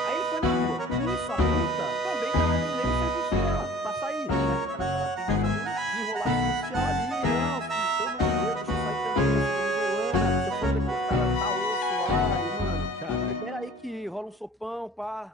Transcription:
Already playing: B4 D#5
0.42 E2 E3 F#3 B3 E4 F#4 B4
0.79 A#4 C#5
0.90 B1 B2 B3 E4 F#4 B4 D#5
0.99 C#5
1.06 B4 D#5
1.28 C#5 E5
1.38 D#2 D#3 F#3 B3 D#4 F#4 B4 D#5
2.34 E2 E3 G#3 B3 E4 G#4
2.84 B1 B2 B3 E4 G#4
3.31 F#1 F#2 C#3 F#3 A#3 C#4 F#4
4.29 C#2 C#3 F#3 A#3 C#4 F#4 A#4 C#5
4.68 C#5 E5
4.79 F#1 F#2 F#3 A#3 C#4 F#4 C#5 F#5
5.16 F#5 A#5
5.28 G#1 G#2 D#3 G#3 B3 D#4 G#4 D#5 G#5
5.34 F#5
5.43 E5 G#5
5.65 F#5 A#5
5.76 G#5 B5
6.15 F#5 A#5
6.25 B1 B2 D#3 A3 B3 D#4 F#4 A4 F#5 B5
6.63 E5 G#5
6.74 F#1 F#2 B3 D#4 A4 F#5 A5
7.11 D#5 F#5
7.23 E2 E3 G#3 B3 E4 G#4 E5 A#5
7.60 E5 G#5
7.69 E5 A#5
8.07 E5 G#5
8.19 D#2 D#3 F#3 B3 D#4 F#4 D#5 F#5
8.55 B4 D#5
8.67 D#2 D#3 B3 D#4 F#4 B4
9.16 C#2 C#3 F3 G#3 C#4 F4 G#4 C#5
10.13 F#1 F#2 C#3 F#3 A#3 C#4 F#4 C#5 F#5
10.51 B4 D#5
10.62 C#2 C#3 A#3 C#4 F#4 A#4 C#5
10.80 C#5
10.87 F#4 B4
11.11 B1 B2 D#3 F#3 B3 D#4 F#4
11.35 B5
11.59 B5
11.82 G#5
12.08 F#1 F#2 D#3 F#3 B3 D#4 F#4 F#5
12.33 D#5
12.59 F#1 F#2 F#3 A#3 E4 F#4
13.08 B1 B3 D#4 F#4 D#5

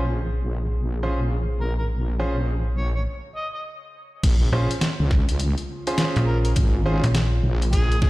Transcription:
Already playing: A#1 C#3 G#3 C4 G#4
1.03 C#4 F4 G#4 C5
1.61 A#4
1.79 A#4
2.19 C#4 F4 G#4 C5
2.78 C#5
2.95 C#5
3.36 D#5
3.54 D#5
4.23 A#1 C#3 G#3 A#3 F4, kick, closed hi-hat, crash
4.52 A#1 C#4 F4 G#4 C5
4.71 closed hi-hat
4.81 snare, closed hi-hat
5.00 C#2
5.11 kick, snare
5.29 closed hi-hat
5.40 closed hi-hat
5.58 closed hi-hat
5.87 C#4 F4 G#4 C5, closed hi-hat
5.98 snare, closed hi-hat
6.16 A#1, closed hi-hat
6.27 A#4
6.45 A#4, closed hi-hat
6.56 G#1, kick, closed hi-hat
6.86 C#4 F4 G#4 C5
7.04 A#1, closed hi-hat
7.15 snare, closed hi-hat
7.43 A#1
7.62 closed hi-hat
7.72 G#4, kick, closed hi-hat
7.92 closed hi-hat
8.01 G#1 G#4, kick, snare

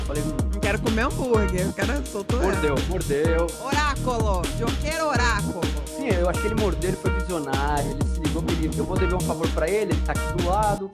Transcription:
Already playing: D#4 A#4 D#5 C6
0.06 D#1, closed hi-hat
0.15 open hi-hat
0.29 closed hi-hat
0.39 kick, closed hi-hat
0.53 closed hi-hat
0.63 F#1, kick, snare, open hi-hat
0.77 closed hi-hat
0.87 kick, snare, closed hi-hat
1.01 D#1, closed hi-hat
1.11 open hi-hat
1.25 closed hi-hat
1.34 D#1 A#3 D#4 A#4, kick, closed hi-hat
1.48 closed hi-hat
1.58 D#2, open hi-hat
1.74 A#5
1.82 kick, snare, closed hi-hat
1.96 closed hi-hat
2.06 open hi-hat
2.20 closed hi-hat
2.29 kick, snare, closed hi-hat
2.44 closed hi-hat
2.53 A#3 D#4 A#4, kick, open hi-hat
2.67 F#1, closed hi-hat
2.77 kick, snare, closed hi-hat
2.91 closed hi-hat
3.01 F1, open hi-hat
3.25 A#3 D#4 A#4, kick, closed hi-hat
3.39 closed hi-hat
3.49 open hi-hat
3.72 kick, snare, closed hi-hat
3.87 D#1, closed hi-hat
3.96 open hi-hat
4.10 closed hi-hat
4.20 F#1, kick, closed hi-hat
4.34 D#1, closed hi-hat
4.44 D#1, snare, open hi-hat
4.58 closed hi-hat
4.68 kick, snare, closed hi-hat
4.82 closed hi-hat
4.91 open hi-hat
5.15 D#1 A#3 D#4 A#4, kick, closed hi-hat
5.29 closed hi-hat
5.39 D#2, open hi-hat
5.63 kick, snare, closed hi-hat
5.77 closed hi-hat
5.87 open hi-hat
6.01 closed hi-hat
6.10 kick, snare, closed hi-hat
6.25 closed hi-hat
6.34 A#3 D#4 A#4, kick, open hi-hat
6.48 F#1, closed hi-hat
6.58 kick, snare, closed hi-hat
6.72 closed hi-hat
6.82 F1, open hi-hat
7.06 A#3 D#4 A#4, kick, closed hi-hat
7.20 closed hi-hat
7.29 open hi-hat
7.44 closed hi-hat
7.53 kick, snare, closed hi-hat
7.67 D#1, closed hi-hat
7.77 open hi-hat
7.91 closed hi-hat
8.01 kick, closed hi-hat
8.15 closed hi-hat
8.25 D#2, kick, snare, open hi-hat
8.39 closed hi-hat
8.49 kick, snare, closed hi-hat
8.63 closed hi-hat
8.72 D#2, open hi-hat
8.86 D#1
8.96 D#1 A#3 D#4 A#4, kick, closed hi-hat
9.10 closed hi-hat
9.20 D#2, open hi-hat
9.36 F5
9.44 kick, snare, closed hi-hat
9.58 closed hi-hat
9.68 open hi-hat
9.82 closed hi-hat
9.91 kick, snare, closed hi-hat
10.06 closed hi-hat
10.15 A#3 D#4 A#4, kick, open hi-hat
10.29 F#1, closed hi-hat
10.39 kick, snare, closed hi-hat
10.53 closed hi-hat
10.63 F1, open hi-hat

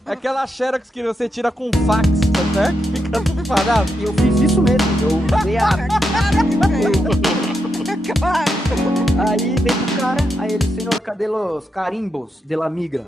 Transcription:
1.73 C#2 E3 G#3 B3 D#4, kick, closed hi-hat
1.92 closed hi-hat
2.04 kick, closed hi-hat
2.23 kick, closed hi-hat
2.35 snare, clap, closed hi-hat
2.54 closed hi-hat
2.65 closed hi-hat
2.84 closed hi-hat
2.96 closed hi-hat
3.15 closed hi-hat
3.26 kick, closed hi-hat
3.45 closed hi-hat
3.57 snare, clap, closed hi-hat
3.76 kick, closed hi-hat
3.87 closed hi-hat
4.06 closed hi-hat
4.17 C#2 E3 G#3 B3 F#4, kick, closed hi-hat
4.37 closed hi-hat
4.49 closed hi-hat
4.67 kick, closed hi-hat
4.79 snare, clap, closed hi-hat
4.98 closed hi-hat
5.10 closed hi-hat
5.29 kick, closed hi-hat
5.41 closed hi-hat
5.60 closed hi-hat
5.71 kick, closed hi-hat
5.90 closed hi-hat
6.02 snare, clap, closed hi-hat
6.21 kick, closed hi-hat
6.31 F#3 A#3 C#4 D#4, kick, closed hi-hat
6.52 closed hi-hat
6.63 kick, closed hi-hat
6.82 closed hi-hat
6.94 kick, closed hi-hat
7.12 kick, closed hi-hat
7.24 snare, clap, closed hi-hat
7.43 closed hi-hat
7.55 closed hi-hat
7.74 closed hi-hat
7.86 closed hi-hat
8.04 closed hi-hat
8.16 kick, closed hi-hat
8.35 closed hi-hat
8.46 snare, clap, closed hi-hat
8.65 kick, closed hi-hat
8.77 F#3 A#3 C#4 F#4, closed hi-hat
8.96 closed hi-hat
9.08 kick, closed hi-hat
9.27 closed hi-hat
9.39 closed hi-hat
9.57 kick, closed hi-hat
9.69 snare, clap, closed hi-hat
9.88 snare, closed hi-hat
10.00 closed hi-hat
10.19 kick, closed hi-hat
10.30 closed hi-hat
10.49 closed hi-hat
10.61 kick, closed hi-hat
10.80 closed hi-hat
10.91 snare, clap, closed hi-hat

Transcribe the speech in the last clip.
Aquela Xerox que você tira com fax, sabe qual é? Que fica tudo falhado. E eu fiz isso mesmo. Eu usei a Claro que veio. claro. Aí dei pro cara, aí ele, senhor, cadê os carimbos de la migra?